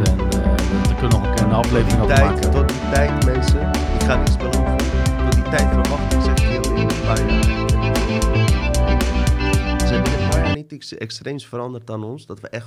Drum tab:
HH |xxxxxxxx|xxxxxxxx|xxxxxxxx|xxxxxxxx|
SD |--o---o-|--o---o-|--o---o-|--o---o-|
BD |o--oo---|o---oo--|o--oo---|o---oo--|

HH |xxxxxxxx|
SD |--o---o-|
BD |o--oo---|